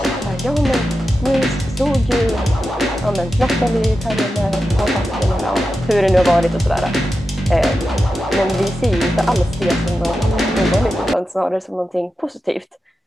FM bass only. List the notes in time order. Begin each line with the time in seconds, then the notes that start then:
0.22 E1
0.74 A1
1.08 E1
1.43 G1
2.98 E1
3.50 A1
3.84 E1
4.36 A1
5.74 E1
6.26 A1
6.60 E1
6.95 G1
8.50 E1
9.01 A1
9.36 E1
9.70 A1
10.57 A1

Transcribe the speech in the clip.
Bara, ja, men nu slog ju ja, men, Nathalie Karo med två kast eller ja, hur det nu har varit och sådär. Eh, men vi ser ju inte alls det som något dåligt utan snarare som någonting positivt.